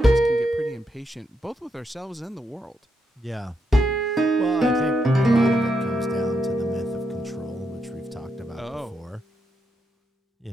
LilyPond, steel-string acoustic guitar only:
\new Staff \with { instrumentName = "Steel-string acoustic guitar" } { \time 12/8 \key c \mixolydian \tempo 4. = 44 << { bes'4 r2. r8 aes'8 ees'8 b8 | <g bes e' bes'>1. | } \\ { c4 r2. r8 des4 r8 | c1. | } >> }